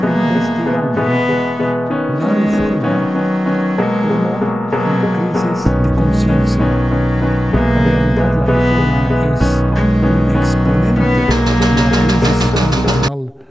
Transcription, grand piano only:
0.02 B2 E3 G#3 B3
0.34 B2 E3 G#3 B3
0.66 B2 E3 G#3 B3
0.97 B2 E3 G#3 B3
1.28 B2 E3 G#3 B3
1.59 B2 E3 G#3 B3
1.90 D#3 B3 C#4
2.21 D#3 B3 C#4
2.53 D#3 B3 C#4
2.83 D#3 B3 C#4
3.15 D#3 B3 C#4
3.46 D#3 B3 C#4
3.78 B2 F#3 G#3 A#3
4.09 B2 F#3 G#3 A#3
4.41 B2 F#3 G#3 A#3
4.72 B2 F#3 G#3 A#3
5.02 B2 F#3 G#3 A#3
5.34 B2 F#3 G#3 A#3
5.65 D#3 B3 C#4
5.97 D#3 B3 C#4
6.28 D#3 B3 C#4
6.59 D#3 B3 C#4
6.91 D#3 B3 C#4
7.22 D#3 B3 C#4
7.53 E3 G#3 B3
7.85 E3 G#3 B3
8.16 E3 G#3 B3
8.47 E3 G#3 B3
8.78 E3 G#3 B3
9.09 E3 G#3 B3
9.40 D#3 B3 C#4
9.71 D#3 B3 C#4
10.02 D#3 B3 C#4
10.34 D#3 B3 C#4
10.65 D#3 B3 C#4
10.97 D#3 B3 C#4
11.28 F#3 G#3 A#3
11.60 F#3 G#3 A#3
11.91 F#3 G#3 A#3
12.22 F#3 G#3 A#3
12.53 F#3 G#3 A#3
12.84 F#3 G#3 A#3

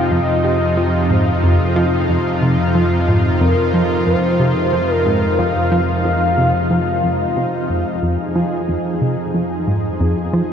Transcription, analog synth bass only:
0.11 F2
0.44 C3
0.77 F3
1.10 G#2
1.43 F2
1.76 F3
2.09 F2
2.42 C3
2.75 F3
3.08 G#2
3.41 F2
3.74 F3
4.07 F2
4.40 C3
4.73 F3
5.06 G#2
5.39 F2
5.72 F3
6.05 F2
6.38 C3
6.71 F3
7.04 F2
7.37 C3
7.70 F2
8.03 F2
8.36 F3
8.69 F2
9.02 C3
9.34 F3
9.67 G#2
10.00 F2
10.33 F3

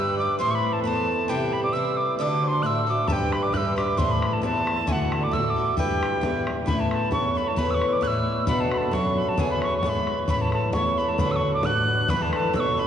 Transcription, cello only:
Already playing: G2
0.38 A2
0.83 E2
1.28 C3
1.73 C3
2.18 D3
2.62 A2
3.08 G2
3.53 G2
3.97 A2
4.42 E2
4.87 D3
5.32 A2
5.76 G2
6.21 E2
6.67 A2
7.12 E2
7.57 E2
8.02 A2
8.47 B2
8.92 F#2
9.37 E2
9.82 G#2
10.28 A2
10.73 E2
11.18 D3
11.63 A2
12.09 E3
12.53 B2

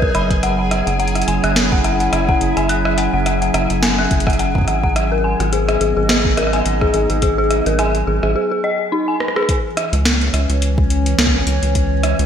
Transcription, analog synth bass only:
Already playing: B1
0.14 F#1
0.87 F#1
1.28 F#1
1.44 F#1
2.13 F#1
2.41 F#1
2.57 F#1
3.13 F#1
3.54 F#1
3.70 F#1
4.11 F#1
4.68 G#1
5.40 G#1
5.81 G#1
5.97 G#1
6.66 G#1
6.94 G#1
7.10 G#1
7.66 G#1
8.07 G#1
8.23 G#1
9.93 C#2
10.34 C#2
10.49 C#2
11.18 C#2
11.47 C#2
11.63 C#2
12.19 C#2

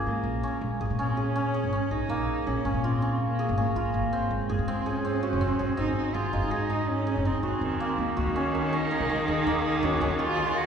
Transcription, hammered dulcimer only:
Already playing: A#3 C#4 F4 G#4
0.43 C#4
0.81 G#4
0.99 C#4
1.17 G#4
1.36 C#4
1.54 G#4
1.73 C#4
1.91 G#4
2.09 A#3
2.47 G#4
2.65 C#4
2.84 F4
3.02 C#4
3.39 G#4
3.58 C#4
3.76 F4
4.13 C4
4.49 G#4
4.68 C4
4.86 G#4
5.05 C4
5.23 F#4
5.41 C4
5.59 G#4
5.77 C4
6.14 G#4
6.33 D#4
6.51 G#4
6.70 D#4
7.07 G#4
7.25 D#4
7.43 F#4
7.80 A#3
8.17 F#4
8.36 C#4
8.55 A#4
8.73 C#4
8.91 A#4
9.10 C#4
9.28 G#4
9.47 A#3
9.83 F#4
10.01 C#4
10.19 F#4
10.37 C#4

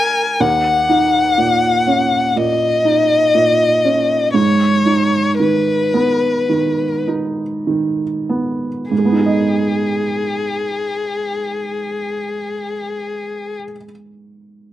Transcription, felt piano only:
Already playing: C#4 E4 G#4
0.40 D#2
0.89 D#4
1.38 A#2
1.87 C#4
2.36 A#2
2.85 D#4
3.35 A#2
3.85 C#4
4.34 G#2
4.86 D#4
5.40 D#3
5.94 B3
6.49 D#3
7.08 D#4
7.67 D#3
8.29 B3
8.91 G#2
8.98 G#3
9.05 B3
9.12 D#4
9.19 G#4
9.26 D#5

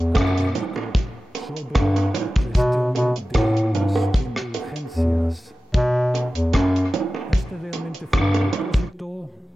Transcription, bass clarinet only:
Already playing: E2
0.16 F#2
1.76 G2
2.55 B2
2.95 B2
3.35 A2
3.75 G2
4.95 E2
5.75 B2
6.36 E2
6.54 F#2
8.14 G2

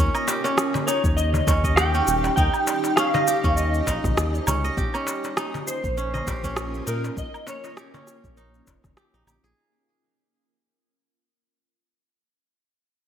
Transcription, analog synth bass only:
1.04 D#2
1.47 D#2
2.07 D#1
2.37 D#2
3.44 D#2
3.87 A#1
4.04 A#1
4.17 D#2
4.47 C#2
4.77 A#1
5.84 A#1
6.27 A#1
6.87 A#2
7.17 A#1
8.24 A#1
8.67 F1
8.84 F1
9.14 A#1
9.26 A#1
9.44 A#1

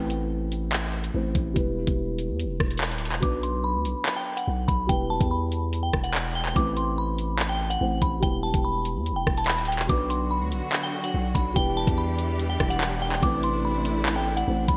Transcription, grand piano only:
Already playing: A3 C4 E4 B4
1.13 A3 C4 E4 C5
1.54 G3 B3 E4
1.58 B4
3.20 F#3 B3 D4
3.25 B4
4.87 G3 B3 E4
4.92 B4
6.54 A3 C4 E4
6.58 B4
7.80 A3 C4 E4 C5
8.20 G3 B3 E4
8.25 B4
9.87 F#3 B3 D4
9.92 B4
11.54 G3 B3 E4
11.58 B4
13.20 A3 C4 E4
13.25 B4
14.47 A3 C4 E4 C5

